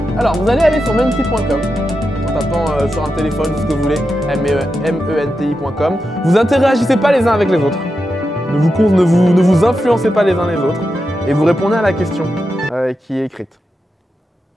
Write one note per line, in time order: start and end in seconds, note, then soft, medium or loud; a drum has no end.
0.00 4.97 G1 medium
0.00 4.98 E3 medium
0.00 5.01 G3 medium
0.00 4.99 A3 medium
0.00 5.00 D4 medium
0.00 5.00 G4 medium
0.00 4.99 D5 medium
0.00 5.02 F#5 medium
0.08 0.20 B2 loud
0.08 high tom soft
0.21 0.33 G3 loud
0.21 closed hi-hat soft
0.34 0.39 F#3 medium
0.34 closed hi-hat medium
0.47 0.56 G2 medium
0.47 closed hi-hat soft
0.47 high tom soft
0.60 0.72 G2 medium
0.60 1.39 E5 loud
0.60 closed hi-hat medium
0.73 0.82 D4 medium
0.73 closed hi-hat soft
0.86 0.98 B2 loud
0.86 closed hi-hat medium
0.86 high tom soft
0.99 1.11 G3 loud
0.99 closed hi-hat soft
1.12 1.17 F#3 medium
1.12 closed hi-hat medium
1.25 1.34 G2 loud
1.25 closed hi-hat soft
1.25 high tom soft
1.37 1.50 G2 loud
1.37 1.89 D5 loud
1.37 closed hi-hat medium
1.50 1.60 D4 medium
1.50 closed hi-hat soft
1.63 1.76 B2 loud
1.63 closed hi-hat medium
1.63 high tom soft
1.76 1.89 G3 loud
1.76 closed hi-hat soft
1.89 1.95 F#3 medium
1.89 2.94 E5 loud
1.89 closed hi-hat medium
2.02 2.11 G2 loud
2.02 closed hi-hat soft
2.02 high tom soft
2.15 2.27 G2 loud
2.28 2.37 D4 medium
2.28 closed hi-hat soft
2.41 2.53 B2 loud
2.41 closed hi-hat medium
2.41 high tom soft
2.54 2.66 G3 loud
2.54 closed hi-hat soft
2.67 2.72 F#3 medium
2.67 closed hi-hat medium
2.80 2.89 G2 loud
2.80 closed hi-hat soft
2.80 high tom soft
2.93 3.05 G2 loud
2.93 3.44 D5 loud
2.93 closed hi-hat medium
3.06 3.15 D4 medium
3.06 closed hi-hat soft
3.19 3.31 B2 medium
3.19 closed hi-hat medium
3.19 high tom soft
3.31 3.44 G3 loud
3.31 closed hi-hat soft
3.44 3.50 F#3 medium
3.44 3.98 D5 loud
3.44 closed hi-hat medium
3.57 3.67 G2 medium
3.57 closed hi-hat soft
3.57 high tom soft
3.70 3.83 G2 loud
3.70 closed hi-hat medium
3.83 3.92 D4 medium
3.83 closed hi-hat soft
3.96 4.09 B2 loud
3.96 4.50 C5 medium
3.96 closed hi-hat medium
3.96 high tom soft
4.09 4.21 G3 loud
4.09 closed hi-hat soft
4.22 4.31 D3 medium
4.22 closed hi-hat soft
4.35 4.41 G3 medium
4.35 closed hi-hat soft
4.35 high tom soft
4.48 4.57 G2 loud
4.48 4.87 B4 medium
4.48 closed hi-hat medium
4.61 4.70 G2 medium
4.61 closed hi-hat soft
4.74 4.86 D3 medium
4.74 closed hi-hat medium
4.74 high tom soft
4.87 4.96 F#3 medium
4.87 closed hi-hat soft
4.99 5.12 G2 loud
4.99 12.69 E3 medium
4.99 12.69 A4 medium
4.99 5.48 D5 loud
4.99 9.16 A5 medium
5.13 5.22 D4 medium
5.17 12.69 G4 medium
5.26 5.38 B2 loud
5.39 5.51 G3 loud
5.51 5.57 F#3 medium
5.51 12.69 A3 medium
5.64 5.74 G2 medium
5.77 5.90 G2 loud
5.77 6.57 F#5 loud
5.88 12.69 D4 medium
5.88 6.00 D4 medium
5.88 12.69 B4 medium
6.03 6.15 B2 loud
6.16 6.28 G3 loud
6.29 6.35 F#3 medium
6.42 6.51 G2 loud
6.55 6.67 G2 loud
6.55 7.06 E5 loud
6.68 6.77 D4 medium
6.81 6.93 B2 loud
6.94 7.06 G3 loud
7.06 7.12 F#3 medium
7.06 7.34 E5 loud
7.20 7.29 G2 loud
7.32 7.45 G2 loud
7.32 8.10 D5 loud
7.45 7.54 D4 medium
7.58 7.71 B2 loud
7.71 7.83 G3 medium
7.84 7.90 F#3 medium
7.97 8.06 G2 loud
8.10 8.22 G2 loud
8.10 8.63 D5 medium
8.23 8.32 D4 medium
8.36 8.48 B2 loud
8.49 8.61 G3 loud
8.62 8.67 F#3 medium
8.62 9.01 E5 medium
8.74 8.84 G2 loud
8.87 9.00 G2 medium
9.00 9.10 D4 medium
9.13 9.26 B2 loud
9.13 12.69 D6 medium
9.26 9.39 G3 loud
9.39 9.45 F#3 medium
9.39 9.87 D5 loud
9.52 9.61 G2 medium
9.65 9.77 G2 loud
9.78 9.87 D4 medium
9.91 10.03 B2 loud
10.04 10.16 G3 loud
10.17 10.22 F#3 medium
10.17 10.90 E5 loud
10.30 10.39 G2 loud
10.42 10.55 G2 loud
10.55 10.65 D4 medium
10.68 10.81 B2 loud
10.81 10.94 G3 loud
10.94 11.00 F#3 medium
10.94 11.43 D5 loud
11.07 11.17 G2 loud
11.20 11.33 G2 loud
11.33 11.42 D4 medium
11.46 11.58 B2 medium
11.59 11.71 G3 loud
11.72 11.77 F#3 medium
11.85 11.94 G2 loud
11.98 12.10 G2 loud
12.11 12.20 D4 medium
12.24 12.36 B2 loud
12.37 12.49 G3 loud
12.50 12.59 G3 medium
12.58 12.69 A5 loud
12.63 12.69 D3 loud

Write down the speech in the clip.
Alors vous allez aller sur menti.com en tapant euh, sur un téléphone, sur ce que vous voulez, menti.com. Vous interagissez pas les uns avec les autres. Ne vous, ne vous, ne vous influencez pas les uns les autres et vous répondez à la question euh, qui est écrite.